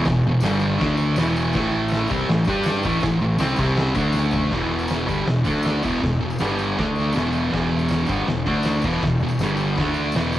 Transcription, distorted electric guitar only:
0.08 E2 B2
0.27 E2 B2
0.43 G2 D3 G3
0.79 D3 A3 D4
1.18 E2 B2 E3
1.54 A2 E3 A3
2.10 C3 G3 C4
2.30 A2 E3
2.47 G3 D4 G4
2.84 A2 E3 A3
3.03 A2 E3
3.21 A2 E3
3.39 C3 G3 C4
3.59 C3 G3 C4
3.95 D3 A3 D4
4.51 E2 B2 E3
5.07 G2 D3 G3
5.27 E2 B2
5.44 D3 A3 D4
5.83 E2 B2 E3
6.02 E2 B2
6.20 E2 B2
6.39 G2 D3 G3
6.78 D3 A3 D4
7.14 E2 B2 E3
7.52 E2 B2 E3
8.08 G2 D3 G3
8.27 E2 B2
8.46 D3 A3 D4
8.83 E2 B2 E3
9.04 E2 B2
9.23 E2 B2
9.41 G2 D3 G3
9.79 D3 A3 D4
10.15 E2 B2 E3

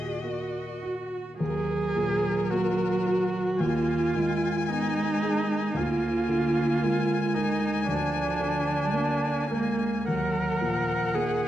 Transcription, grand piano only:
Already playing: D#2 A#2 F#4
0.23 A#3
0.83 F#4
1.40 D#2
1.96 A#2
2.51 A#3
3.06 F#4
3.61 D#2
4.15 D#3
4.69 B3
5.23 G#4
5.75 D2
6.29 D3
6.82 A#3
7.36 A#4
7.88 D2
8.40 D3
8.93 A#3
9.51 A#4
10.08 D#2
10.61 A#2
11.15 A#3

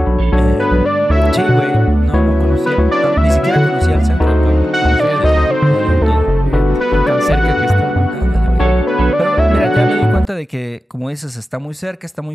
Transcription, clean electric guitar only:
0.06 muted clean electric guitar stroke
0.19 D4 A4 C#5
8.60 D4 A4 C#5
8.85 muted clean electric guitar stroke
8.98 D4 A4 C#5
9.11 muted clean electric guitar stroke
9.24 muted clean electric guitar stroke
9.50 muted clean electric guitar stroke
9.63 muted clean electric guitar stroke
9.75 D4 A4 D5
9.88 D4 A4 C#5
10.01 muted clean electric guitar stroke
10.14 muted clean electric guitar stroke

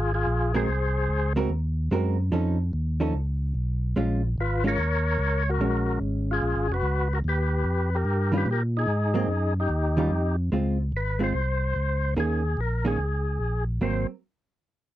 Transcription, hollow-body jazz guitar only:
0.54 G#3 C4 F#4 A#4
1.36 G#3 C4 F#4 A#4
1.92 G#3 C4 F#4 A#4
2.32 F3 C#4 D#4 A4
3.00 F3 C#4 D#4 A4
3.96 G#3 C#4 F4
4.64 G#3 C#4 F4
5.61 G#3 C#4
8.32 D#3 G3 C#4 F4
9.14 F#3 A#3 C4
9.97 D#3 G3 C#4 F4
10.52 G#3 C4 F4
11.19 G#3 C4 F4
12.17 D#3 A#3 C#4 G#4
12.85 D#3 A#3 C#4 G#4
13.81 F#3 A#3 C4

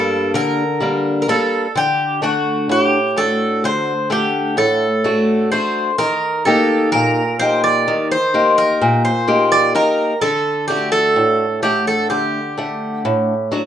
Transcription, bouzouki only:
Already playing: A4
0.35 A#4
1.22 A#4
1.29 A4
1.77 G4
2.24 F#4
2.72 F#4
2.83 G4
3.18 A4
3.65 C5
4.12 G4
4.58 A4
5.52 C5
5.98 A#4
6.45 A4
6.92 A#4
7.39 C5
7.64 D5
8.12 C5
8.58 A#4
9.05 C5
9.52 D5
9.75 A#4
10.21 A4
10.68 G4
10.92 A4
11.63 G4
11.87 A4
12.10 G4

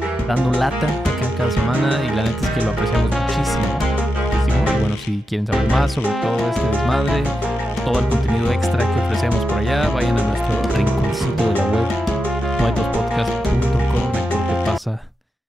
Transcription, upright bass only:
Already playing: E2
0.19 A#1
1.05 F2
1.57 D#2
2.43 A#1
2.94 A#1
3.80 C#2
4.32 C2
4.67 C2
5.53 C2
5.70 C2
6.56 C#2
7.07 A#1
7.94 C2
8.28 E2
8.45 F2
9.32 C#2
9.84 A#1
10.70 C2
11.04 E2
11.21 F2
12.07 C#2
12.59 A#1
13.45 C2
13.97 F2

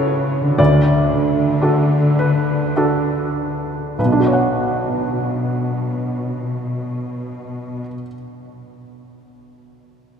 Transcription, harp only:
Already playing: C#3 E4 F#4 A4
0.41 D3
0.45 D4
0.50 F#4
0.54 A4
3.99 B2
4.06 B3
4.13 D4
4.20 F#4
4.27 C#5
4.34 F#5

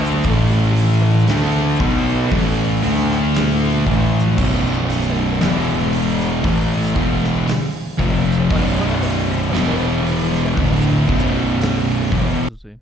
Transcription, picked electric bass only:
Already playing: D2
0.25 A1
1.29 D2
1.80 B1
2.32 A1
2.83 D2
3.87 A1
4.38 B0
5.42 E1
6.44 A1
6.96 E1
7.47 muted picked electric bass stroke
8.00 F1
8.51 B0
9.54 E1
10.58 D1
11.09 B0
12.12 E1

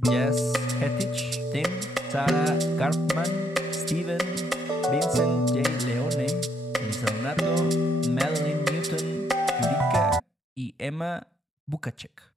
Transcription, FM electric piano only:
0.03 B2 B3 A4
0.08 D5
2.26 E3 B3 G4
2.31 D5
4.69 A4 D5
4.84 C#5 F#5
5.01 B4 E5
5.13 B2 B3 A4
5.18 D5
7.37 E3 B3 G4
7.42 D5
9.30 G5
9.48 F#5
9.63 D5 E5 G5
9.80 F#5 B5
9.94 D5 E5 A5
10.12 F#5 B5

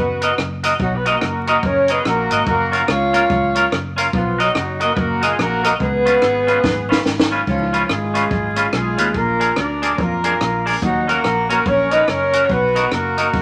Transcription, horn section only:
Already playing: B3 F#4 B4
0.81 F#3 D#4 F#4
0.95 B3 B4
1.06 A#3 F#4 A#4
1.48 A#3 F#4 A#4
1.64 C#4 A#4 C#5
1.90 B3 G#4 B4
2.06 A#3 F#4 A#4
2.48 A#3 F#4 A#4
2.90 F4 C#5 F5
4.14 F3 B3 F4
4.39 F#3 D#4 F#4
4.81 A#3 F#4 A#4
4.94 A#3 B3 A#4 B4
4.98 F#4
5.23 G#3 F4 G#4
5.39 A#3 F#4 A#4
5.64 A#3 F#4 A#4
5.81 B3 G#4 B4
7.49 F3 C#4 F4
7.90 G#3 F4 G#4
8.74 G#3 F4 G#4
9.16 A#3 F4 A#4
9.57 D4 A#4 D5
9.99 A#3 F4 A#4
10.83 F#3 D#4 F#4
11.09 A#3 F#4 A#4
11.50 A#3 F#4 A#4
11.66 C#4 A#4 C#5
11.92 D#4 B4 D#5
12.08 C#4 A#4 C#5
12.45 C#4 C#5
12.50 B3 F#4 B4
12.92 A#3 F#4 A#4

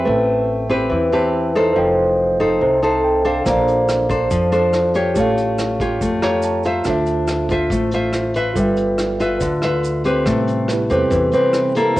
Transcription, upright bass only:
0.07 A1
0.92 E2
1.76 F1
2.61 C2
3.46 A#1
4.31 F2
5.16 A1
6.01 F2
6.86 D2
7.71 A1
8.55 G1
9.41 D2
10.26 A1
10.91 E2
11.11 E2

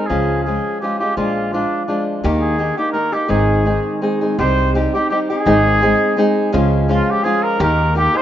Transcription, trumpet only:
0.07 G#4
0.43 G#4
0.81 G4
0.98 G4
1.17 F4
1.53 D4
1.86 D4
2.40 G#4
2.78 G4
2.92 A#4
3.13 G4
3.30 G#4
4.40 C5
4.94 G4
5.10 G4
5.29 G#4
6.93 F4
7.10 G4
7.23 G#4
7.43 A#4
7.61 A#4
7.97 G4
8.17 C5

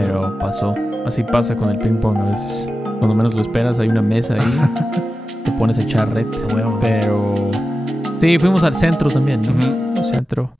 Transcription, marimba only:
4.58 A#3
4.94 C5
5.11 F4
5.46 G5
5.63 C#3
5.81 G#4
6.15 C#4 G#4
6.32 C#4
6.66 A#3
7.02 C5
7.18 F4
7.53 G5
7.70 C#3
7.88 G#4
8.22 C#4 G#4
8.39 C#4
8.74 G#3
9.08 A#4
9.26 D#4
9.61 F5
9.78 A#3
9.95 F5

